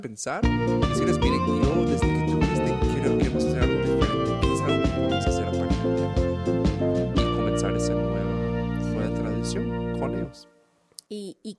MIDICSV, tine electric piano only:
0, 0, Header, 1, 2, 480
1, 0, Start_track
1, 0, Key_signature, -2, "major"
1, 0, Tempo, 397878
1, 528, Time_signature, 4, 2, 24, 8
1, 4850, Tempo, 422238
1, 6770, Tempo, 472441
1, 7730, Tempo, 512821
1, 8210, Tempo, 527704
1, 11756, End_track
2, 0, Start_track
2, 0, Title_t, "Tine electric piano"
2, 0, Program_c, 0, 4
2, 510, Note_on_c, 0, 58, 68
2, 517, Note_on_c, 0, 62, 61
2, 518, Note_on_c, 0, 65, 59
2, 523, Note_on_c, 0, 46, 57
2, 525, Note_on_c, 0, 70, 71
2, 668, Note_off_c, 0, 58, 0
2, 671, Note_off_c, 0, 62, 0
2, 671, Note_off_c, 0, 65, 0
2, 675, Note_off_c, 0, 70, 0
2, 802, Note_on_c, 0, 58, 65
2, 806, Note_on_c, 0, 62, 56
2, 808, Note_on_c, 0, 65, 59
2, 813, Note_on_c, 0, 72, 70
2, 956, Note_off_c, 0, 58, 0
2, 959, Note_off_c, 0, 62, 0
2, 960, Note_off_c, 0, 65, 0
2, 962, Note_off_c, 0, 72, 0
2, 1148, Note_on_c, 0, 62, 57
2, 1150, Note_on_c, 0, 58, 63
2, 1154, Note_on_c, 0, 67, 68
2, 1160, Note_on_c, 0, 65, 58
2, 1244, Note_off_c, 0, 46, 0
2, 1346, Note_off_c, 0, 62, 0
2, 1347, Note_off_c, 0, 58, 0
2, 1349, Note_off_c, 0, 67, 0
2, 1352, Note_off_c, 0, 65, 0
2, 1483, Note_on_c, 0, 58, 59
2, 1486, Note_on_c, 0, 62, 56
2, 1487, Note_on_c, 0, 65, 53
2, 1489, Note_on_c, 0, 70, 65
2, 1633, Note_off_c, 0, 58, 0
2, 1635, Note_off_c, 0, 62, 0
2, 1635, Note_off_c, 0, 65, 0
2, 1636, Note_off_c, 0, 70, 0
2, 1776, Note_on_c, 0, 65, 64
2, 1778, Note_on_c, 0, 58, 68
2, 1780, Note_on_c, 0, 62, 65
2, 1780, Note_on_c, 0, 69, 74
2, 1923, Note_off_c, 0, 65, 0
2, 1924, Note_off_c, 0, 58, 0
2, 1925, Note_off_c, 0, 62, 0
2, 1925, Note_off_c, 0, 69, 0
2, 2107, Note_on_c, 0, 58, 70
2, 2109, Note_on_c, 0, 62, 65
2, 2111, Note_on_c, 0, 65, 65
2, 2119, Note_on_c, 0, 70, 77
2, 2305, Note_off_c, 0, 58, 0
2, 2306, Note_off_c, 0, 62, 0
2, 2307, Note_off_c, 0, 65, 0
2, 2311, Note_off_c, 0, 70, 0
2, 2439, Note_on_c, 0, 58, 63
2, 2447, Note_on_c, 0, 51, 54
2, 2447, Note_on_c, 0, 63, 59
2, 2450, Note_on_c, 0, 66, 60
2, 2451, Note_on_c, 0, 70, 73
2, 2591, Note_off_c, 0, 58, 0
2, 2596, Note_off_c, 0, 63, 0
2, 2597, Note_off_c, 0, 66, 0
2, 2597, Note_off_c, 0, 70, 0
2, 2733, Note_on_c, 0, 58, 64
2, 2739, Note_on_c, 0, 63, 60
2, 2739, Note_on_c, 0, 66, 63
2, 2749, Note_on_c, 0, 70, 74
2, 2882, Note_off_c, 0, 58, 0
2, 2885, Note_off_c, 0, 63, 0
2, 2885, Note_off_c, 0, 66, 0
2, 2890, Note_off_c, 0, 70, 0
2, 3068, Note_on_c, 0, 58, 61
2, 3074, Note_on_c, 0, 63, 58
2, 3075, Note_on_c, 0, 66, 58
2, 3081, Note_on_c, 0, 72, 69
2, 3167, Note_off_c, 0, 51, 0
2, 3266, Note_off_c, 0, 58, 0
2, 3269, Note_off_c, 0, 63, 0
2, 3269, Note_off_c, 0, 66, 0
2, 3272, Note_off_c, 0, 72, 0
2, 3391, Note_on_c, 0, 58, 58
2, 3398, Note_on_c, 0, 66, 57
2, 3399, Note_on_c, 0, 69, 66
2, 3402, Note_on_c, 0, 63, 54
2, 3548, Note_off_c, 0, 58, 0
2, 3552, Note_off_c, 0, 66, 0
2, 3552, Note_off_c, 0, 69, 0
2, 3553, Note_off_c, 0, 63, 0
2, 3686, Note_on_c, 0, 63, 77
2, 3690, Note_on_c, 0, 58, 86
2, 3690, Note_on_c, 0, 66, 76
2, 3696, Note_on_c, 0, 69, 96
2, 3839, Note_off_c, 0, 63, 0
2, 3841, Note_off_c, 0, 58, 0
2, 3841, Note_off_c, 0, 66, 0
2, 3844, Note_off_c, 0, 69, 0
2, 4029, Note_on_c, 0, 63, 66
2, 4032, Note_on_c, 0, 58, 73
2, 4038, Note_on_c, 0, 66, 68
2, 4041, Note_on_c, 0, 72, 81
2, 4227, Note_off_c, 0, 63, 0
2, 4229, Note_off_c, 0, 58, 0
2, 4232, Note_off_c, 0, 66, 0
2, 4233, Note_off_c, 0, 72, 0
2, 4355, Note_on_c, 0, 60, 65
2, 4358, Note_on_c, 0, 64, 60
2, 4360, Note_on_c, 0, 67, 60
2, 4362, Note_on_c, 0, 48, 55
2, 4369, Note_on_c, 0, 70, 70
2, 4510, Note_off_c, 0, 60, 0
2, 4512, Note_off_c, 0, 64, 0
2, 4513, Note_off_c, 0, 67, 0
2, 4518, Note_off_c, 0, 70, 0
2, 4656, Note_on_c, 0, 60, 67
2, 4663, Note_on_c, 0, 64, 57
2, 4664, Note_on_c, 0, 67, 61
2, 4669, Note_on_c, 0, 70, 73
2, 4806, Note_off_c, 0, 60, 0
2, 4809, Note_off_c, 0, 64, 0
2, 4810, Note_off_c, 0, 67, 0
2, 4812, Note_off_c, 0, 70, 0
2, 4971, Note_on_c, 0, 60, 61
2, 4979, Note_on_c, 0, 64, 59
2, 4984, Note_on_c, 0, 67, 56
2, 4987, Note_on_c, 0, 69, 68
2, 5079, Note_off_c, 0, 48, 0
2, 5169, Note_off_c, 0, 60, 0
2, 5173, Note_off_c, 0, 64, 0
2, 5175, Note_off_c, 0, 67, 0
2, 5177, Note_off_c, 0, 69, 0
2, 5306, Note_on_c, 0, 60, 59
2, 5307, Note_on_c, 0, 64, 54
2, 5312, Note_on_c, 0, 67, 56
2, 5316, Note_on_c, 0, 70, 62
2, 5454, Note_off_c, 0, 60, 0
2, 5455, Note_off_c, 0, 64, 0
2, 5457, Note_off_c, 0, 67, 0
2, 5459, Note_off_c, 0, 70, 0
2, 5594, Note_on_c, 0, 60, 69
2, 5594, Note_on_c, 0, 64, 64
2, 5598, Note_on_c, 0, 67, 65
2, 5606, Note_on_c, 0, 69, 73
2, 5740, Note_off_c, 0, 60, 0
2, 5740, Note_off_c, 0, 64, 0
2, 5742, Note_off_c, 0, 67, 0
2, 5746, Note_off_c, 0, 69, 0
2, 5921, Note_on_c, 0, 64, 58
2, 5922, Note_on_c, 0, 60, 58
2, 5928, Note_on_c, 0, 67, 56
2, 5928, Note_on_c, 0, 72, 68
2, 6123, Note_off_c, 0, 64, 0
2, 6124, Note_off_c, 0, 60, 0
2, 6126, Note_off_c, 0, 67, 0
2, 6127, Note_off_c, 0, 72, 0
2, 6263, Note_on_c, 0, 60, 64
2, 6266, Note_on_c, 0, 65, 59
2, 6266, Note_on_c, 0, 69, 61
2, 6270, Note_on_c, 0, 72, 73
2, 6419, Note_off_c, 0, 60, 0
2, 6421, Note_off_c, 0, 65, 0
2, 6421, Note_off_c, 0, 69, 0
2, 6423, Note_off_c, 0, 72, 0
2, 6552, Note_on_c, 0, 60, 62
2, 6556, Note_on_c, 0, 65, 61
2, 6557, Note_on_c, 0, 69, 61
2, 6561, Note_on_c, 0, 72, 78
2, 6716, Note_off_c, 0, 60, 0
2, 6718, Note_off_c, 0, 65, 0
2, 6719, Note_off_c, 0, 69, 0
2, 6721, Note_off_c, 0, 72, 0
2, 6901, Note_on_c, 0, 60, 75
2, 6907, Note_on_c, 0, 69, 67
2, 6909, Note_on_c, 0, 65, 69
2, 6913, Note_on_c, 0, 72, 82
2, 7097, Note_off_c, 0, 60, 0
2, 7100, Note_off_c, 0, 69, 0
2, 7101, Note_off_c, 0, 65, 0
2, 7103, Note_off_c, 0, 72, 0
2, 7236, Note_on_c, 0, 60, 66
2, 7237, Note_on_c, 0, 65, 62
2, 7238, Note_on_c, 0, 69, 65
2, 7242, Note_on_c, 0, 72, 76
2, 7387, Note_off_c, 0, 60, 0
2, 7388, Note_off_c, 0, 65, 0
2, 7388, Note_off_c, 0, 69, 0
2, 7390, Note_off_c, 0, 72, 0
2, 7540, Note_on_c, 0, 60, 82
2, 7543, Note_on_c, 0, 65, 74
2, 7546, Note_on_c, 0, 69, 74
2, 7547, Note_on_c, 0, 72, 90
2, 7690, Note_off_c, 0, 60, 0
2, 7691, Note_off_c, 0, 65, 0
2, 7693, Note_off_c, 0, 69, 0
2, 7693, Note_off_c, 0, 72, 0
2, 7868, Note_on_c, 0, 60, 70
2, 7875, Note_on_c, 0, 65, 65
2, 7878, Note_on_c, 0, 69, 68
2, 7879, Note_on_c, 0, 75, 83
2, 8067, Note_off_c, 0, 60, 0
2, 8070, Note_off_c, 0, 65, 0
2, 8072, Note_off_c, 0, 69, 0
2, 8072, Note_off_c, 0, 75, 0
2, 8195, Note_on_c, 0, 62, 69
2, 8206, Note_on_c, 0, 65, 64
2, 8214, Note_on_c, 0, 34, 71
2, 8219, Note_on_c, 0, 70, 65
2, 8230, Note_on_c, 0, 74, 74
2, 10980, Note_off_c, 0, 62, 0
2, 10990, Note_off_c, 0, 65, 0
2, 10998, Note_off_c, 0, 34, 0
2, 11003, Note_off_c, 0, 70, 0
2, 11014, Note_off_c, 0, 74, 0
2, 11756, End_track
0, 0, End_of_file